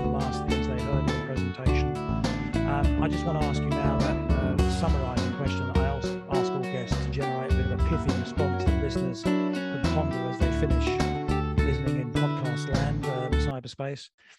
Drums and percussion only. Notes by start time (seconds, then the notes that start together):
0.20 snare, closed hi-hat
0.50 snare, closed hi-hat
0.79 closed hi-hat
1.08 snare, closed hi-hat
1.37 closed hi-hat
1.66 kick, closed hi-hat
1.95 closed hi-hat
2.24 snare, closed hi-hat
2.53 closed hi-hat
2.83 kick, closed hi-hat
3.12 closed hi-hat
3.42 snare, closed hi-hat
3.71 closed hi-hat
4.00 snare, closed hi-hat
4.29 kick, closed hi-hat
4.58 kick, crash
4.88 kick, snare, closed hi-hat
5.17 snare, closed hi-hat
5.47 closed hi-hat
5.76 kick, closed hi-hat
6.05 snare, closed hi-hat
6.34 snare, closed hi-hat
6.63 closed hi-hat
6.92 snare, closed hi-hat
7.22 closed hi-hat
7.50 kick, closed hi-hat
7.80 kick, closed hi-hat
8.09 snare, closed hi-hat
8.38 closed hi-hat
8.67 kick, closed hi-hat
8.96 closed hi-hat
9.25 closed hi-hat
9.54 closed hi-hat
9.84 snare, closed hi-hat
10.12 closed hi-hat
10.41 kick, closed hi-hat
10.70 kick, closed hi-hat
11.00 snare, closed hi-hat
11.29 closed hi-hat
11.58 kick, closed hi-hat
11.87 closed hi-hat
12.16 closed hi-hat
12.45 closed hi-hat
12.74 snare, closed hi-hat
13.03 closed hi-hat
13.33 kick, closed hi-hat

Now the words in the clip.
and last things they heard in presentation, um, I just want to ask you now that uh, summarizing question that I also ask all guests to generate a bit of a pithy response that listeners can ponder as they finish listening in podcast land, um, cyberspace.